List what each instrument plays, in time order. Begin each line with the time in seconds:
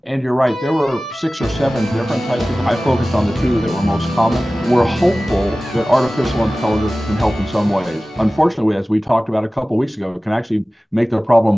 0.47 lead electric guitar B4
0.80 lead electric guitar D5
1.12 lead electric guitar E5
1.42 picked electric bass A1, overdriven electric guitar A2 E3 A3 B3 E4, transistor combo organ B3 E4 A4 E5, lead electric guitar A5, kick, closed hi-hat
1.76 lead electric guitar G5, closed hi-hat
1.91 picked electric bass A2
2.08 lead electric guitar F#5, closed hi-hat
2.38 picked electric bass F#1, overdriven electric guitar A2 E3 A3 B3 E4, lead electric guitar E5, kick, snare, closed hi-hat
2.71 lead electric guitar D5, closed hi-hat
2.88 picked electric bass F1
3.03 lead electric guitar C#5, closed hi-hat
3.34 picked electric bass E1, overdriven electric guitar E2 B2 E3 G3 B3 E4, transistor combo organ G4 D5, lead electric guitar D5, kick, closed hi-hat
3.68 closed hi-hat
3.84 picked electric bass E2
4.00 closed hi-hat
4.30 picked electric bass D2, overdriven electric guitar E2 B2 E3 G3 B3 E4, lead electric guitar E5, kick, snare, closed hi-hat
4.64 lead electric guitar G5, closed hi-hat
4.80 picked electric bass E1
4.96 lead electric guitar B5, closed hi-hat
5.26 picked electric bass D2, overdriven electric guitar D3 A3 D4, transistor combo organ A3 D4 F#4, lead electric guitar A5, kick, closed hi-hat
5.30 overdriven electric guitar F#4
5.61 lead electric guitar F#5, closed hi-hat
5.75 picked electric bass D3
5.92 lead electric guitar E5, closed hi-hat
6.22 picked electric bass C#2, overdriven electric guitar A3 D4 F#4, lead electric guitar D5, kick, snare, closed hi-hat
6.26 overdriven electric guitar D3
6.55 lead electric guitar D5, closed hi-hat
6.72 picked electric bass D2
6.87 lead electric guitar E5, closed hi-hat
7.18 picked electric bass D2, overdriven electric guitar D3 A3 D4 F#4, lead electric guitar F#5, kick, closed hi-hat
7.52 closed hi-hat
7.67 picked electric bass D3
7.83 closed hi-hat
8.14 picked electric bass C#2, overdriven electric guitar A3 D4 F#4, kick, snare
8.19 overdriven electric guitar D3
8.48 high tom
8.64 picked electric bass D2, mid tom
8.80 mid tom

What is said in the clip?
And you're right. There were six or seven different types of. I focused on the two that were most common. We're hopeful that artificial intelligence can help in some ways. Unfortunately, as we talked about a couple weeks ago, it can actually make the problem